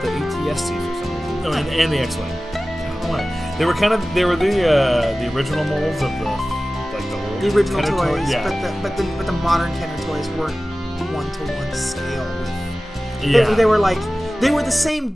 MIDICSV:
0, 0, Header, 1, 6, 480
1, 0, Start_track
1, 0, Tempo, 496689
1, 49, Time_signature, 3, 2, 24, 8
1, 14387, End_track
2, 0, Start_track
2, 0, Title_t, "Electric slide guitar"
2, 0, Program_c, 0, 29
2, 71, Note_on_c, 0, 69, 93
2, 177, Note_off_c, 0, 69, 0
2, 201, Note_on_c, 0, 67, 85
2, 302, Note_off_c, 0, 67, 0
2, 330, Note_on_c, 0, 65, 87
2, 537, Note_off_c, 0, 65, 0
2, 549, Note_on_c, 0, 65, 82
2, 1471, Note_off_c, 0, 65, 0
2, 2468, Note_on_c, 0, 78, 100
2, 2575, Note_off_c, 0, 78, 0
2, 2581, Note_on_c, 0, 76, 83
2, 3041, Note_off_c, 0, 76, 0
2, 3082, Note_on_c, 0, 78, 85
2, 3531, Note_off_c, 0, 78, 0
2, 3548, Note_on_c, 0, 83, 86
2, 4236, Note_off_c, 0, 83, 0
2, 4257, Note_on_c, 0, 78, 77
2, 4833, Note_off_c, 0, 78, 0
2, 4862, Note_on_c, 0, 76, 88
2, 5086, Note_off_c, 0, 76, 0
2, 5346, Note_on_c, 0, 72, 97
2, 5568, Note_off_c, 0, 72, 0
2, 5572, Note_on_c, 0, 74, 87
2, 5801, Note_off_c, 0, 74, 0
2, 5814, Note_on_c, 0, 79, 95
2, 6041, Note_off_c, 0, 79, 0
2, 6049, Note_on_c, 0, 81, 88
2, 6162, Note_off_c, 0, 81, 0
2, 6176, Note_on_c, 0, 84, 86
2, 6280, Note_off_c, 0, 84, 0
2, 6291, Note_on_c, 0, 84, 94
2, 7216, Note_off_c, 0, 84, 0
2, 7570, Note_on_c, 0, 81, 115
2, 7720, Note_off_c, 0, 81, 0
2, 7737, Note_on_c, 0, 78, 83
2, 7883, Note_off_c, 0, 78, 0
2, 7896, Note_on_c, 0, 81, 98
2, 8042, Note_off_c, 0, 81, 0
2, 8052, Note_on_c, 0, 78, 85
2, 8200, Note_off_c, 0, 78, 0
2, 8223, Note_on_c, 0, 79, 100
2, 9140, Note_off_c, 0, 79, 0
2, 10639, Note_on_c, 0, 67, 77
2, 11066, Note_off_c, 0, 67, 0
2, 11100, Note_on_c, 0, 74, 92
2, 11313, Note_off_c, 0, 74, 0
2, 11333, Note_on_c, 0, 72, 90
2, 11563, Note_off_c, 0, 72, 0
2, 11575, Note_on_c, 0, 72, 90
2, 12249, Note_off_c, 0, 72, 0
2, 13494, Note_on_c, 0, 69, 80
2, 13977, Note_on_c, 0, 76, 95
2, 13983, Note_off_c, 0, 69, 0
2, 14217, Note_on_c, 0, 74, 91
2, 14218, Note_off_c, 0, 76, 0
2, 14387, Note_off_c, 0, 74, 0
2, 14387, End_track
3, 0, Start_track
3, 0, Title_t, "Tonewheel organ"
3, 0, Program_c, 1, 16
3, 0, Note_on_c, 1, 60, 69
3, 0, Note_on_c, 1, 65, 67
3, 0, Note_on_c, 1, 67, 70
3, 0, Note_on_c, 1, 72, 67
3, 1458, Note_off_c, 1, 60, 0
3, 1460, Note_off_c, 1, 65, 0
3, 1460, Note_off_c, 1, 67, 0
3, 1462, Note_off_c, 1, 72, 0
3, 1488, Note_on_c, 1, 69, 70
3, 1489, Note_on_c, 1, 62, 69
3, 1490, Note_on_c, 1, 74, 67
3, 1492, Note_on_c, 1, 64, 71
3, 4337, Note_off_c, 1, 69, 0
3, 4338, Note_off_c, 1, 62, 0
3, 4338, Note_off_c, 1, 74, 0
3, 4339, Note_off_c, 1, 64, 0
3, 4369, Note_on_c, 1, 72, 71
3, 4370, Note_on_c, 1, 64, 63
3, 4374, Note_on_c, 1, 60, 65
3, 4376, Note_on_c, 1, 67, 68
3, 7212, Note_off_c, 1, 72, 0
3, 7213, Note_off_c, 1, 64, 0
3, 7215, Note_off_c, 1, 60, 0
3, 7216, Note_off_c, 1, 67, 0
3, 7239, Note_on_c, 1, 72, 75
3, 7240, Note_on_c, 1, 67, 70
3, 7243, Note_on_c, 1, 64, 72
3, 10087, Note_off_c, 1, 67, 0
3, 10088, Note_off_c, 1, 72, 0
3, 10089, Note_off_c, 1, 64, 0
3, 14387, End_track
4, 0, Start_track
4, 0, Title_t, "Steel-string acoustic guitar"
4, 0, Program_c, 2, 25
4, 45, Note_on_c, 2, 53, 78
4, 51, Note_on_c, 2, 55, 74
4, 53, Note_on_c, 2, 60, 72
4, 57, Note_on_c, 2, 67, 83
4, 518, Note_off_c, 2, 53, 0
4, 527, Note_off_c, 2, 55, 0
4, 529, Note_off_c, 2, 60, 0
4, 530, Note_on_c, 2, 53, 60
4, 533, Note_off_c, 2, 67, 0
4, 538, Note_on_c, 2, 55, 62
4, 541, Note_on_c, 2, 60, 70
4, 544, Note_on_c, 2, 67, 68
4, 761, Note_off_c, 2, 67, 0
4, 764, Note_off_c, 2, 60, 0
4, 770, Note_off_c, 2, 53, 0
4, 773, Note_on_c, 2, 67, 50
4, 774, Note_off_c, 2, 55, 0
4, 776, Note_on_c, 2, 60, 45
4, 788, Note_on_c, 2, 55, 38
4, 996, Note_off_c, 2, 55, 0
4, 998, Note_on_c, 2, 53, 65
4, 1001, Note_off_c, 2, 60, 0
4, 1008, Note_on_c, 2, 55, 69
4, 1011, Note_off_c, 2, 67, 0
4, 1013, Note_on_c, 2, 60, 63
4, 1022, Note_on_c, 2, 67, 68
4, 1226, Note_off_c, 2, 67, 0
4, 1238, Note_on_c, 2, 67, 62
4, 1243, Note_off_c, 2, 60, 0
4, 1244, Note_off_c, 2, 53, 0
4, 1249, Note_off_c, 2, 55, 0
4, 1255, Note_on_c, 2, 60, 55
4, 1261, Note_on_c, 2, 55, 45
4, 1469, Note_off_c, 2, 55, 0
4, 1471, Note_on_c, 2, 52, 88
4, 1473, Note_on_c, 2, 57, 90
4, 1476, Note_off_c, 2, 60, 0
4, 1480, Note_on_c, 2, 62, 92
4, 1481, Note_off_c, 2, 67, 0
4, 1485, Note_on_c, 2, 64, 91
4, 1961, Note_off_c, 2, 57, 0
4, 1962, Note_off_c, 2, 52, 0
4, 1962, Note_off_c, 2, 62, 0
4, 1966, Note_on_c, 2, 52, 69
4, 1972, Note_on_c, 2, 57, 72
4, 1973, Note_on_c, 2, 62, 74
4, 1976, Note_off_c, 2, 64, 0
4, 1979, Note_on_c, 2, 64, 84
4, 2194, Note_off_c, 2, 64, 0
4, 2203, Note_off_c, 2, 62, 0
4, 2206, Note_on_c, 2, 64, 54
4, 2207, Note_off_c, 2, 52, 0
4, 2211, Note_off_c, 2, 57, 0
4, 2214, Note_on_c, 2, 62, 50
4, 2229, Note_on_c, 2, 57, 49
4, 2439, Note_off_c, 2, 57, 0
4, 2439, Note_off_c, 2, 62, 0
4, 2439, Note_on_c, 2, 52, 61
4, 2447, Note_off_c, 2, 64, 0
4, 2450, Note_on_c, 2, 62, 62
4, 2451, Note_on_c, 2, 57, 62
4, 2460, Note_on_c, 2, 64, 74
4, 2671, Note_off_c, 2, 64, 0
4, 2683, Note_on_c, 2, 64, 53
4, 2684, Note_off_c, 2, 52, 0
4, 2687, Note_off_c, 2, 62, 0
4, 2690, Note_off_c, 2, 57, 0
4, 2699, Note_on_c, 2, 62, 48
4, 2707, Note_on_c, 2, 57, 42
4, 2907, Note_off_c, 2, 57, 0
4, 2916, Note_off_c, 2, 62, 0
4, 2918, Note_on_c, 2, 57, 75
4, 2920, Note_on_c, 2, 52, 74
4, 2921, Note_off_c, 2, 64, 0
4, 2928, Note_on_c, 2, 62, 77
4, 2932, Note_on_c, 2, 64, 83
4, 3390, Note_off_c, 2, 52, 0
4, 3393, Note_off_c, 2, 57, 0
4, 3394, Note_off_c, 2, 62, 0
4, 3394, Note_on_c, 2, 52, 55
4, 3405, Note_on_c, 2, 57, 67
4, 3405, Note_on_c, 2, 62, 66
4, 3407, Note_off_c, 2, 64, 0
4, 3411, Note_on_c, 2, 64, 64
4, 3867, Note_off_c, 2, 52, 0
4, 3871, Note_on_c, 2, 52, 62
4, 3874, Note_off_c, 2, 57, 0
4, 3877, Note_off_c, 2, 62, 0
4, 3886, Note_on_c, 2, 57, 61
4, 3889, Note_off_c, 2, 64, 0
4, 3889, Note_on_c, 2, 62, 70
4, 3893, Note_on_c, 2, 64, 68
4, 4357, Note_on_c, 2, 48, 79
4, 4359, Note_off_c, 2, 57, 0
4, 4361, Note_off_c, 2, 52, 0
4, 4363, Note_on_c, 2, 55, 72
4, 4365, Note_on_c, 2, 52, 75
4, 4366, Note_off_c, 2, 62, 0
4, 4370, Note_off_c, 2, 64, 0
4, 4370, Note_on_c, 2, 60, 77
4, 4373, Note_on_c, 2, 64, 78
4, 4831, Note_off_c, 2, 52, 0
4, 4841, Note_off_c, 2, 48, 0
4, 4842, Note_on_c, 2, 52, 58
4, 4844, Note_off_c, 2, 55, 0
4, 4848, Note_on_c, 2, 55, 63
4, 4849, Note_off_c, 2, 64, 0
4, 4857, Note_off_c, 2, 60, 0
4, 4860, Note_on_c, 2, 64, 67
4, 4861, Note_on_c, 2, 60, 64
4, 5309, Note_off_c, 2, 52, 0
4, 5321, Note_off_c, 2, 55, 0
4, 5321, Note_on_c, 2, 52, 60
4, 5325, Note_off_c, 2, 60, 0
4, 5325, Note_on_c, 2, 55, 67
4, 5327, Note_off_c, 2, 64, 0
4, 5329, Note_on_c, 2, 60, 66
4, 5338, Note_on_c, 2, 64, 71
4, 5779, Note_off_c, 2, 52, 0
4, 5786, Note_off_c, 2, 64, 0
4, 5787, Note_on_c, 2, 48, 75
4, 5790, Note_on_c, 2, 52, 73
4, 5792, Note_off_c, 2, 55, 0
4, 5796, Note_on_c, 2, 55, 83
4, 5797, Note_off_c, 2, 60, 0
4, 5797, Note_on_c, 2, 64, 89
4, 5801, Note_on_c, 2, 60, 87
4, 6261, Note_off_c, 2, 52, 0
4, 6273, Note_on_c, 2, 52, 65
4, 6274, Note_off_c, 2, 48, 0
4, 6275, Note_off_c, 2, 55, 0
4, 6279, Note_off_c, 2, 64, 0
4, 6279, Note_on_c, 2, 55, 66
4, 6280, Note_off_c, 2, 60, 0
4, 6284, Note_on_c, 2, 60, 65
4, 6289, Note_on_c, 2, 64, 69
4, 6498, Note_off_c, 2, 64, 0
4, 6507, Note_off_c, 2, 60, 0
4, 6510, Note_on_c, 2, 64, 53
4, 6517, Note_off_c, 2, 52, 0
4, 6519, Note_on_c, 2, 60, 51
4, 6520, Note_off_c, 2, 55, 0
4, 6533, Note_on_c, 2, 55, 39
4, 6755, Note_off_c, 2, 64, 0
4, 6757, Note_off_c, 2, 55, 0
4, 6760, Note_off_c, 2, 60, 0
4, 6763, Note_on_c, 2, 52, 70
4, 6768, Note_on_c, 2, 55, 66
4, 6780, Note_on_c, 2, 60, 66
4, 6787, Note_on_c, 2, 64, 70
4, 7241, Note_off_c, 2, 52, 0
4, 7242, Note_on_c, 2, 48, 85
4, 7245, Note_off_c, 2, 64, 0
4, 7246, Note_off_c, 2, 55, 0
4, 7250, Note_on_c, 2, 55, 93
4, 7251, Note_on_c, 2, 52, 82
4, 7252, Note_off_c, 2, 60, 0
4, 7256, Note_on_c, 2, 60, 90
4, 7256, Note_on_c, 2, 64, 91
4, 7700, Note_off_c, 2, 52, 0
4, 7711, Note_on_c, 2, 52, 66
4, 7715, Note_off_c, 2, 55, 0
4, 7719, Note_off_c, 2, 64, 0
4, 7719, Note_on_c, 2, 55, 62
4, 7720, Note_off_c, 2, 48, 0
4, 7720, Note_off_c, 2, 60, 0
4, 7723, Note_on_c, 2, 60, 75
4, 7731, Note_on_c, 2, 64, 73
4, 8177, Note_off_c, 2, 52, 0
4, 8188, Note_on_c, 2, 52, 68
4, 8190, Note_off_c, 2, 55, 0
4, 8194, Note_on_c, 2, 55, 70
4, 8196, Note_off_c, 2, 64, 0
4, 8203, Note_off_c, 2, 60, 0
4, 8207, Note_on_c, 2, 60, 69
4, 8208, Note_on_c, 2, 64, 68
4, 8668, Note_off_c, 2, 52, 0
4, 8675, Note_on_c, 2, 48, 82
4, 8677, Note_off_c, 2, 55, 0
4, 8679, Note_on_c, 2, 52, 82
4, 8680, Note_off_c, 2, 64, 0
4, 8681, Note_off_c, 2, 60, 0
4, 8681, Note_on_c, 2, 55, 81
4, 8685, Note_on_c, 2, 60, 83
4, 8691, Note_on_c, 2, 64, 85
4, 9147, Note_off_c, 2, 52, 0
4, 9153, Note_off_c, 2, 55, 0
4, 9155, Note_off_c, 2, 48, 0
4, 9159, Note_on_c, 2, 52, 73
4, 9160, Note_off_c, 2, 60, 0
4, 9163, Note_off_c, 2, 64, 0
4, 9165, Note_on_c, 2, 55, 73
4, 9172, Note_on_c, 2, 60, 82
4, 9173, Note_on_c, 2, 64, 81
4, 9394, Note_off_c, 2, 64, 0
4, 9397, Note_off_c, 2, 52, 0
4, 9400, Note_off_c, 2, 55, 0
4, 9404, Note_off_c, 2, 60, 0
4, 9405, Note_on_c, 2, 64, 58
4, 9415, Note_on_c, 2, 60, 54
4, 9424, Note_on_c, 2, 55, 48
4, 9634, Note_off_c, 2, 55, 0
4, 9638, Note_off_c, 2, 60, 0
4, 9638, Note_on_c, 2, 52, 72
4, 9641, Note_off_c, 2, 64, 0
4, 9645, Note_on_c, 2, 55, 77
4, 9649, Note_on_c, 2, 60, 74
4, 9659, Note_on_c, 2, 64, 80
4, 10117, Note_off_c, 2, 52, 0
4, 10121, Note_off_c, 2, 55, 0
4, 10123, Note_off_c, 2, 60, 0
4, 10127, Note_off_c, 2, 64, 0
4, 10131, Note_on_c, 2, 53, 71
4, 10133, Note_on_c, 2, 55, 85
4, 10133, Note_on_c, 2, 60, 74
4, 10141, Note_on_c, 2, 65, 80
4, 10597, Note_off_c, 2, 53, 0
4, 10605, Note_off_c, 2, 55, 0
4, 10605, Note_off_c, 2, 60, 0
4, 10609, Note_off_c, 2, 65, 0
4, 10609, Note_on_c, 2, 53, 55
4, 10616, Note_on_c, 2, 60, 62
4, 10618, Note_on_c, 2, 55, 65
4, 10631, Note_on_c, 2, 65, 65
4, 10823, Note_off_c, 2, 65, 0
4, 10832, Note_off_c, 2, 60, 0
4, 10834, Note_on_c, 2, 65, 49
4, 10843, Note_off_c, 2, 53, 0
4, 10844, Note_off_c, 2, 55, 0
4, 10844, Note_on_c, 2, 60, 40
4, 10856, Note_on_c, 2, 55, 37
4, 11069, Note_off_c, 2, 55, 0
4, 11072, Note_on_c, 2, 53, 57
4, 11076, Note_off_c, 2, 65, 0
4, 11081, Note_off_c, 2, 60, 0
4, 11081, Note_on_c, 2, 55, 62
4, 11089, Note_on_c, 2, 65, 63
4, 11091, Note_on_c, 2, 60, 62
4, 11302, Note_off_c, 2, 65, 0
4, 11314, Note_off_c, 2, 60, 0
4, 11314, Note_on_c, 2, 65, 48
4, 11315, Note_off_c, 2, 53, 0
4, 11319, Note_off_c, 2, 55, 0
4, 11325, Note_on_c, 2, 60, 47
4, 11336, Note_on_c, 2, 55, 45
4, 11551, Note_off_c, 2, 55, 0
4, 11555, Note_off_c, 2, 60, 0
4, 11556, Note_off_c, 2, 65, 0
4, 11558, Note_on_c, 2, 53, 75
4, 11563, Note_on_c, 2, 55, 69
4, 11567, Note_on_c, 2, 60, 84
4, 11571, Note_on_c, 2, 65, 72
4, 12028, Note_off_c, 2, 53, 0
4, 12034, Note_off_c, 2, 55, 0
4, 12034, Note_off_c, 2, 60, 0
4, 12040, Note_on_c, 2, 53, 59
4, 12045, Note_off_c, 2, 65, 0
4, 12045, Note_on_c, 2, 55, 63
4, 12046, Note_on_c, 2, 60, 62
4, 12058, Note_on_c, 2, 65, 64
4, 12497, Note_off_c, 2, 53, 0
4, 12508, Note_on_c, 2, 53, 66
4, 12510, Note_off_c, 2, 55, 0
4, 12515, Note_off_c, 2, 60, 0
4, 12520, Note_off_c, 2, 65, 0
4, 12522, Note_on_c, 2, 55, 62
4, 12526, Note_on_c, 2, 60, 77
4, 12532, Note_on_c, 2, 65, 74
4, 12737, Note_off_c, 2, 65, 0
4, 12749, Note_on_c, 2, 65, 56
4, 12750, Note_off_c, 2, 60, 0
4, 12755, Note_off_c, 2, 53, 0
4, 12761, Note_on_c, 2, 60, 55
4, 12762, Note_off_c, 2, 55, 0
4, 12772, Note_on_c, 2, 55, 50
4, 12993, Note_on_c, 2, 52, 83
4, 12995, Note_off_c, 2, 60, 0
4, 12995, Note_off_c, 2, 65, 0
4, 12997, Note_off_c, 2, 55, 0
4, 12998, Note_on_c, 2, 62, 86
4, 13001, Note_on_c, 2, 57, 86
4, 13008, Note_on_c, 2, 64, 86
4, 13461, Note_off_c, 2, 52, 0
4, 13465, Note_on_c, 2, 52, 60
4, 13466, Note_off_c, 2, 57, 0
4, 13468, Note_off_c, 2, 62, 0
4, 13477, Note_on_c, 2, 57, 64
4, 13479, Note_on_c, 2, 62, 59
4, 13481, Note_off_c, 2, 64, 0
4, 13485, Note_on_c, 2, 64, 64
4, 13707, Note_off_c, 2, 64, 0
4, 13712, Note_off_c, 2, 62, 0
4, 13714, Note_off_c, 2, 52, 0
4, 13718, Note_on_c, 2, 64, 49
4, 13720, Note_off_c, 2, 57, 0
4, 13724, Note_on_c, 2, 62, 40
4, 13733, Note_on_c, 2, 57, 37
4, 13948, Note_off_c, 2, 57, 0
4, 13950, Note_on_c, 2, 52, 58
4, 13958, Note_off_c, 2, 62, 0
4, 13958, Note_off_c, 2, 64, 0
4, 13960, Note_on_c, 2, 57, 61
4, 13969, Note_on_c, 2, 64, 67
4, 13970, Note_on_c, 2, 62, 63
4, 14387, Note_off_c, 2, 52, 0
4, 14387, Note_off_c, 2, 57, 0
4, 14387, Note_off_c, 2, 62, 0
4, 14387, Note_off_c, 2, 64, 0
4, 14387, End_track
5, 0, Start_track
5, 0, Title_t, "Overdriven electric guitar"
5, 0, Program_c, 3, 29
5, 0, Note_on_c, 3, 55, 67
5, 0, Note_on_c, 3, 60, 65
5, 290, Note_on_c, 3, 65, 72
5, 519, Note_off_c, 3, 60, 0
5, 530, Note_off_c, 3, 55, 0
5, 1251, Note_on_c, 3, 53, 67
5, 1480, Note_off_c, 3, 53, 0
5, 1490, Note_off_c, 3, 65, 0
5, 1722, Note_on_c, 3, 64, 79
5, 2691, Note_on_c, 3, 52, 71
5, 2922, Note_off_c, 3, 52, 0
5, 3170, Note_off_c, 3, 64, 0
5, 3174, Note_on_c, 3, 64, 77
5, 3642, Note_on_c, 3, 57, 72
5, 4122, Note_on_c, 3, 52, 70
5, 4364, Note_off_c, 3, 57, 0
5, 4604, Note_off_c, 3, 64, 0
5, 4607, Note_on_c, 3, 64, 73
5, 5083, Note_on_c, 3, 55, 71
5, 5563, Note_off_c, 3, 52, 0
5, 5567, Note_on_c, 3, 52, 68
5, 6045, Note_off_c, 3, 64, 0
5, 6049, Note_on_c, 3, 64, 74
5, 6520, Note_off_c, 3, 55, 0
5, 6998, Note_off_c, 3, 52, 0
5, 7002, Note_on_c, 3, 52, 71
5, 7480, Note_off_c, 3, 64, 0
5, 7484, Note_on_c, 3, 64, 75
5, 7960, Note_on_c, 3, 55, 73
5, 8198, Note_off_c, 3, 52, 0
5, 8444, Note_on_c, 3, 52, 74
5, 8679, Note_off_c, 3, 64, 0
5, 8924, Note_on_c, 3, 64, 81
5, 9157, Note_off_c, 3, 55, 0
5, 9639, Note_off_c, 3, 52, 0
5, 9876, Note_on_c, 3, 52, 69
5, 10116, Note_off_c, 3, 52, 0
5, 10120, Note_off_c, 3, 64, 0
5, 10353, Note_on_c, 3, 65, 70
5, 11315, Note_on_c, 3, 53, 62
5, 11543, Note_off_c, 3, 53, 0
5, 11556, Note_off_c, 3, 65, 0
5, 11798, Note_on_c, 3, 65, 71
5, 12280, Note_on_c, 3, 55, 67
5, 12758, Note_on_c, 3, 53, 65
5, 12997, Note_off_c, 3, 53, 0
5, 13001, Note_off_c, 3, 65, 0
5, 13002, Note_off_c, 3, 55, 0
5, 13242, Note_on_c, 3, 64, 70
5, 14206, Note_on_c, 3, 52, 64
5, 14387, Note_off_c, 3, 52, 0
5, 14387, Note_off_c, 3, 64, 0
5, 14387, End_track
6, 0, Start_track
6, 0, Title_t, "Fingered electric bass"
6, 0, Program_c, 4, 33
6, 44, Note_on_c, 4, 41, 97
6, 827, Note_off_c, 4, 41, 0
6, 1009, Note_on_c, 4, 39, 90
6, 1400, Note_off_c, 4, 39, 0
6, 1479, Note_on_c, 4, 40, 96
6, 2265, Note_off_c, 4, 40, 0
6, 2447, Note_on_c, 4, 40, 87
6, 2838, Note_off_c, 4, 40, 0
6, 2926, Note_on_c, 4, 40, 98
6, 3708, Note_off_c, 4, 40, 0
6, 3890, Note_on_c, 4, 40, 92
6, 4279, Note_off_c, 4, 40, 0
6, 4372, Note_on_c, 4, 36, 97
6, 5150, Note_off_c, 4, 36, 0
6, 5317, Note_on_c, 4, 43, 87
6, 5710, Note_off_c, 4, 43, 0
6, 5797, Note_on_c, 4, 36, 98
6, 6579, Note_off_c, 4, 36, 0
6, 6754, Note_on_c, 4, 43, 92
6, 7147, Note_off_c, 4, 43, 0
6, 7233, Note_on_c, 4, 36, 97
6, 8015, Note_off_c, 4, 36, 0
6, 8193, Note_on_c, 4, 43, 98
6, 8585, Note_off_c, 4, 43, 0
6, 8683, Note_on_c, 4, 36, 98
6, 9461, Note_off_c, 4, 36, 0
6, 9641, Note_on_c, 4, 43, 100
6, 10030, Note_off_c, 4, 43, 0
6, 10122, Note_on_c, 4, 41, 89
6, 10902, Note_off_c, 4, 41, 0
6, 11075, Note_on_c, 4, 36, 91
6, 11467, Note_off_c, 4, 36, 0
6, 11557, Note_on_c, 4, 41, 92
6, 12340, Note_off_c, 4, 41, 0
6, 12515, Note_on_c, 4, 35, 84
6, 12909, Note_off_c, 4, 35, 0
6, 12982, Note_on_c, 4, 40, 89
6, 13773, Note_off_c, 4, 40, 0
6, 13957, Note_on_c, 4, 40, 92
6, 14351, Note_off_c, 4, 40, 0
6, 14387, End_track
0, 0, End_of_file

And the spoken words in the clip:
the ATST for some reason. No, and, and the X-wing. I don't know why. They were kind of they were the uh, the original molds of the like the old The original kind of toys, Yeah, but the but the but the modern Kenner toys weren't one to one scale with. Yeah, were, they were like they were the same